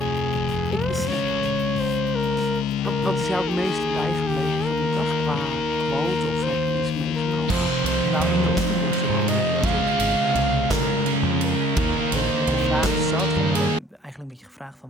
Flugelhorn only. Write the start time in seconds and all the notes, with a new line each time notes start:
Already playing: G#4
0.72 C5
1.08 C#5
1.80 C5
2.16 A#4
2.86 A#4
3.49 G4
3.56 G#4
4.27 G4
4.65 A#4
5.37 A#4
6.43 C5
7.16 A#4
7.51 C5
7.86 C5
8.21 C5
9.29 D#5
9.66 F5
10.71 A#4
11.44 A#4
12.15 C5
12.86 A#4
13.21 A#4
13.55 G#4